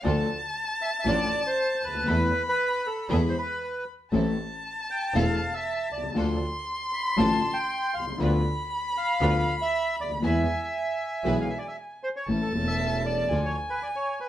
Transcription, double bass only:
\new Staff \with { instrumentName = "Double bass" } { \clef bass \time 4/4 \key e \phrygian \tempo 4 = 118 d,8 r4. a,,8 r4 d,8 | e,8 r4. e,8 r4. | a,,8 r4. e,,8 r4 c,8 | d,8 r4. a,,8 r4 c,8 |
d,8 r4. d,8 r4 d,8 | e,8 r4. b,,8 r4. | \key a \major a,,8 e,,4. d,8 r4. | }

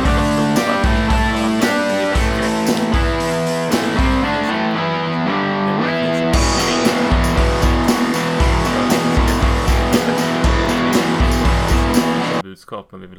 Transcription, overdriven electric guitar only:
\new Staff \with { instrumentName = "Overdriven electric guitar" } { \clef bass \time 4/4 \key a \lydian \tempo 4 = 116 <d a d'>4 <g d' g'>8 <a, e a>8 <a e' a'>4 <g d' g'>4 | <a, e a>4. <e b e'>4. <a, e a>8 <c g c'>8 | <d a d'>8 <a, e a>8 <e b e'>4 <g, d g>4 <e b e'>4 | <e, b, e>8 <e, b, e>8 <e, b, e>8 <e, b, e>8 <e, b, e>8 <e, b, e>8 <e, b, e>8 <e, b, e>8 |
<e, b, e>8 <e, b, e>8 <e, b, e>8 <e, b, e>8 <e, b, e>8 <e, b, e>8 <e, b, e>8 <e, b, e>8 | <e, b, e>8 <e, b, e>8 <e, b, e>8 <e, b, e>8 <e, b, e>8 <e, b, e>8 <e, b, e>8 <e, b, e>8 | }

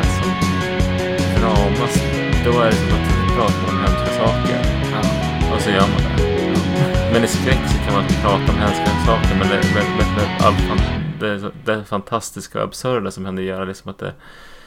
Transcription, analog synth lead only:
\new Staff \with { instrumentName = "Analog synth lead" } { \time 4/4 \key e \major \tempo 4 = 156 cis''2.~ cis''8 r8 | gis'4 cis''8 b'2 cis''8~ | cis''4. dis''2 r8 | r4 e'8 fis'8 gis'8 b'4. |
gis'8 e'8 cis'2. | r2 gis'4 b'8 cis''8 | e''8 fis''8 b''8 cis'''4 r4. | r1 | }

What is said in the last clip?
Eftersom drama, då är det som, då pratar man om hemska saker. Ja. Och så gör man det. Ja. Men i skräck så kan man som prata om hemska saker men det, med, med, med all fan, det, det fantastiska och absurda som händer gör liksom att det,